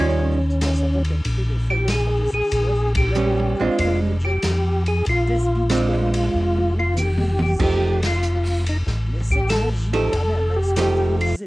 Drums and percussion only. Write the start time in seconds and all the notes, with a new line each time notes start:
0.61 snare, hi-hat pedal, ride
1.05 ride
1.25 kick, ride
1.88 snare, hi-hat pedal, ride
2.52 kick, ride
2.95 kick, ride
3.15 hi-hat pedal
3.79 kick, ride
4.42 snare, hi-hat pedal, ride
4.86 ride
5.06 kick, ride
5.70 snare, hi-hat pedal, ride
6.14 ride
6.34 kick
6.97 hi-hat pedal, high tom
7.18 high tom
7.39 high tom
7.60 kick, crash
8.03 snare, ride
8.22 hi-hat pedal
8.66 ride
8.87 kick, snare
9.30 kick
9.50 snare, hi-hat pedal, ride
9.93 ride
10.13 kick, ride
10.76 snare, hi-hat pedal, ride
11.21 ride